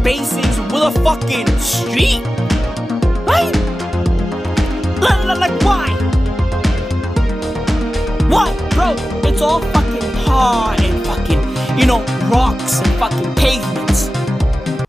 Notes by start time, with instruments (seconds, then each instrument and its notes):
Already playing: analog synth bass A#1, grand piano A#3 C#4 F4 C#5, string machine A#4 C#5 F5 C#6
0.05 synth arpeggio sound A#3, analog synth lead A#3, closed hi-hat
0.18 analog synth bass A#2, synth arpeggio sound C#4, analog synth lead D#4, closed hi-hat
0.31 analog synth bass A#2, synth arpeggio sound F3, closed hi-hat
0.44 analog synth bass A#1, synth arpeggio sound A#3, kick, snare, clap, closed hi-hat
0.57 synth arpeggio sound C#4, closed hi-hat
0.70 analog synth bass A#2, synth arpeggio sound F3, closed hi-hat
0.82 analog synth bass A#2, synth arpeggio sound A#3, closed hi-hat
0.95 analog synth bass A#1, synth arpeggio sound F3, grand piano A#3 C#4 F4 C#5, analog synth lead F4, string machine G5, kick, closed hi-hat
1.09 synth arpeggio sound A#3, analog synth lead A#3, closed hi-hat
1.21 analog synth bass A#2, analog synth lead A#3, synth arpeggio sound C#4, closed hi-hat
1.34 analog synth bass A#2, synth arpeggio sound F3, grand piano A#3 C#4 F4 C#5, analog synth lead F4, closed hi-hat
1.47 analog synth bass A#1, analog synth lead A#3, synth arpeggio sound A#3, kick, snare, clap, closed hi-hat
1.60 analog synth lead A#3, synth arpeggio sound C#4, closed hi-hat
1.73 analog synth bass A#2, synth arpeggio sound F3, analog synth lead F4, closed hi-hat
1.86 analog synth bass A#2, analog synth lead A#3, synth arpeggio sound A#3, closed hi-hat
1.99 analog synth bass A#1, synth arpeggio sound F3, analog synth lead A#3, kick, closed hi-hat
2.12 analog synth lead A#3, synth arpeggio sound A#3, closed hi-hat
2.25 analog synth bass A#2, synth arpeggio sound C#4, analog synth lead D#4, closed hi-hat
2.38 analog synth bass A#2, synth arpeggio sound F3, closed hi-hat
2.51 analog synth bass A#1, synth arpeggio sound A#3, kick, snare, clap, closed hi-hat
2.64 synth arpeggio sound C#4, closed hi-hat
2.77 analog synth bass A#2, synth arpeggio sound F3, closed hi-hat
2.90 analog synth bass A#2, synth arpeggio sound A#3, closed hi-hat
3.02 analog synth bass F1, synth arpeggio sound F3, grand piano G#3 C4 F4 C5, analog synth lead F4, string machine G#4 C5 F5 C6, kick, closed hi-hat
3.15 analog synth lead F3, synth arpeggio sound G#3, closed hi-hat
3.28 analog synth bass F2, analog synth lead F3, synth arpeggio sound C4, closed hi-hat
3.41 analog synth bass F2, synth arpeggio sound F3, grand piano G#3 C4 F4 C5, analog synth lead F4, closed hi-hat
3.54 analog synth bass F1, analog synth lead F3, synth arpeggio sound G#3, kick, snare, clap, closed hi-hat
3.67 analog synth lead F3, synth arpeggio sound C4, closed hi-hat
3.80 analog synth bass F2, synth arpeggio sound F3, analog synth lead F4, clap, closed hi-hat
3.93 analog synth bass F2, analog synth lead F3, synth arpeggio sound G#3, closed hi-hat
4.06 analog synth bass F1, analog synth lead F3, synth arpeggio sound F3, kick, closed hi-hat
4.19 analog synth lead F3, synth arpeggio sound G#3, closed hi-hat
4.32 analog synth bass F2, synth arpeggio sound C4, analog synth lead D#4, closed hi-hat
4.45 analog synth bass F2, synth arpeggio sound F3, closed hi-hat
4.58 analog synth bass F1, synth arpeggio sound G#3, kick, snare, clap, closed hi-hat
4.71 synth arpeggio sound C4, closed hi-hat
4.83 analog synth bass F2, synth arpeggio sound F3, closed hi-hat
4.96 analog synth bass F2, synth arpeggio sound G#3, closed hi-hat
5.09 analog synth bass F1, synth arpeggio sound F3, grand piano G#3 C4 F4 C5, analog synth lead G#4, kick, closed hi-hat
5.22 synth arpeggio sound G#3, analog synth lead C4, closed hi-hat
5.35 analog synth bass F2, synth arpeggio sound C4, analog synth lead C4, closed hi-hat
5.48 analog synth bass F2, synth arpeggio sound F3, grand piano G#3 C4 F4 C5, analog synth lead A#4, closed hi-hat
5.61 analog synth bass F1, synth arpeggio sound G#3, analog synth lead C4, kick, snare, clap, closed hi-hat
5.74 synth arpeggio sound C4, analog synth lead C4, closed hi-hat
5.87 analog synth bass F2, synth arpeggio sound F3, analog synth lead C5, closed hi-hat
6.00 analog synth bass F2, synth arpeggio sound G#3, analog synth lead C4, closed hi-hat
6.13 analog synth bass F1, synth arpeggio sound F3, analog synth lead C4, kick, closed hi-hat
6.26 synth arpeggio sound G#3, analog synth lead C4, closed hi-hat
6.39 analog synth bass F2, synth arpeggio sound F4, analog synth lead C5, kick, closed hi-hat
6.52 analog synth bass F2, grand piano G#3 C4 F4 C5, synth arpeggio sound C4, closed hi-hat
6.65 analog synth bass F1, synth arpeggio sound G#3, kick, snare, clap, closed hi-hat
6.78 synth arpeggio sound C5, closed hi-hat
6.90 analog synth bass F2, synth arpeggio sound C4, closed hi-hat
7.03 analog synth bass F2, synth arpeggio sound C4, closed hi-hat
7.16 analog synth bass D#2, synth arpeggio sound D#3, grand piano G3 A#3 D#4 A#4, string machine A#4 D#5 G5 D#6, analog synth lead A#4, kick, closed hi-hat
7.29 synth arpeggio sound G3, analog synth lead D#4, closed hi-hat
7.42 analog synth bass D#1, synth arpeggio sound A#3, analog synth lead D#4, open hi-hat
7.55 analog synth bass D#1, synth arpeggio sound D#3, grand piano G3 A#3 D#4 A#4, analog synth lead A#4, closed hi-hat
7.68 analog synth bass D#2, synth arpeggio sound G3, analog synth lead D#4, kick, snare, clap, closed hi-hat
7.81 synth arpeggio sound A#3, analog synth lead D#4, closed hi-hat
7.94 analog synth bass D#1, synth arpeggio sound D#3, analog synth lead A#4, clap, open hi-hat
8.07 analog synth bass D#1, synth arpeggio sound G3, analog synth lead D#4, closed hi-hat
8.20 analog synth bass D#2, synth arpeggio sound D#3, analog synth lead D#4, kick, closed hi-hat
8.33 synth arpeggio sound G3, analog synth lead D#4, closed hi-hat
8.46 analog synth bass D#1, synth arpeggio sound A#3, analog synth lead G4, open hi-hat
8.58 analog synth bass D#1, synth arpeggio sound D#3, closed hi-hat
8.71 analog synth bass D#2, synth arpeggio sound G3, kick, snare, clap, closed hi-hat
8.84 synth arpeggio sound A#3, closed hi-hat
8.97 analog synth bass D#1, synth arpeggio sound D#3, open hi-hat
9.10 analog synth bass D#1, synth arpeggio sound G3, closed hi-hat
9.23 analog synth bass D#2, synth arpeggio sound D#3, grand piano G3 A#3 D#4 A#4, analog synth lead G4, kick, closed hi-hat
9.36 synth arpeggio sound G3, analog synth lead A#3, closed hi-hat
9.49 analog synth bass D#1, synth arpeggio sound A#3, analog synth lead A#3, open hi-hat
9.62 analog synth bass D#1, synth arpeggio sound D#3, grand piano G3 A#3 D#4 A#4, analog synth lead G4, closed hi-hat
9.75 analog synth bass D#2, synth arpeggio sound G3, analog synth lead A#3, kick, snare, clap, closed hi-hat
9.88 synth arpeggio sound A#3, analog synth lead A#3, closed hi-hat
10.01 analog synth bass D#1, synth arpeggio sound D#3, analog synth lead G4, open hi-hat
10.14 analog synth bass D#1, synth arpeggio sound G3, analog synth lead A#3, closed hi-hat
10.27 analog synth bass D#2, synth arpeggio sound D#3, analog synth lead A#3, kick, closed hi-hat
10.40 synth arpeggio sound G3, analog synth lead A#3, closed hi-hat
10.52 analog synth bass D#1, synth arpeggio sound A#3, analog synth lead F4, open hi-hat
10.65 analog synth bass D#1, synth arpeggio sound D#3, closed hi-hat
10.78 analog synth bass D#2, synth arpeggio sound G3, kick, snare, clap, closed hi-hat
10.91 synth arpeggio sound A#3, closed hi-hat
11.04 analog synth bass D#1, synth arpeggio sound D#3, open hi-hat
11.17 analog synth bass D#1, synth arpeggio sound G3, closed hi-hat
11.30 analog synth bass C2, synth arpeggio sound D#3, grand piano G3 C4 D#4 C5, analog synth lead G4, string machine C5, kick, closed hi-hat
11.43 synth arpeggio sound G3, analog synth lead C4, closed hi-hat
11.56 analog synth bass C3, analog synth lead C4, synth arpeggio sound C4, open hi-hat
11.69 analog synth bass C3, synth arpeggio sound D#3, grand piano G3 C4 D#4 C5, analog synth lead G4, closed hi-hat
11.82 analog synth bass C2, synth arpeggio sound G3, analog synth lead C4, kick, snare, clap, closed hi-hat
11.95 analog synth lead C4, synth arpeggio sound C4, closed hi-hat
12.07 analog synth bass C3, synth arpeggio sound D#3, analog synth lead G4, clap, open hi-hat
12.20 analog synth bass C3, synth arpeggio sound G3, analog synth lead C4, closed hi-hat
12.33 analog synth bass C2, synth arpeggio sound D#3, analog synth lead C4, kick, closed hi-hat
12.46 synth arpeggio sound G3, analog synth lead C4, closed hi-hat
12.59 analog synth bass C3, synth arpeggio sound C4, analog synth lead F4, open hi-hat
12.72 analog synth bass C3, synth arpeggio sound D#3, closed hi-hat
12.85 analog synth bass C2, synth arpeggio sound G3, kick, snare, clap, closed hi-hat
12.98 synth arpeggio sound C4, closed hi-hat
13.11 analog synth bass C3, synth arpeggio sound D#3, open hi-hat
13.24 analog synth bass C3, synth arpeggio sound G3, closed hi-hat
13.37 analog synth bass C2, synth arpeggio sound D#3, grand piano G3 C4 D#4 C5, analog synth lead D#4, kick, closed hi-hat
13.50 analog synth lead G3, synth arpeggio sound G3, closed hi-hat
13.63 analog synth bass C3, analog synth lead G3, synth arpeggio sound C4, open hi-hat
13.76 analog synth bass C3, synth arpeggio sound D#3, grand piano G3 C4 D#4 C5, analog synth lead D#4, closed hi-hat
13.89 analog synth bass C2, analog synth lead G3, synth arpeggio sound G3, kick, snare, clap, closed hi-hat
14.01 analog synth lead G3, synth arpeggio sound C4, closed hi-hat
14.14 analog synth bass C3, synth arpeggio sound D#3, analog synth lead F4, open hi-hat
14.27 analog synth bass C3, analog synth lead G3, synth arpeggio sound G3, closed hi-hat
14.40 analog synth bass C2, synth arpeggio sound D#3, analog synth lead G3, kick, closed hi-hat
14.53 synth arpeggio sound G3, analog synth lead G3, closed hi-hat
14.66 analog synth bass C3, analog synth lead G4, synth arpeggio sound D#5, open hi-hat, high tom
14.79 analog synth bass C3, synth arpeggio sound D#3, closed hi-hat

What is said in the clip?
basis with a fucking street. Right? Like, why? Why? Bro, it's all fucking tar and fucking, you know, rocks and fucking pavements.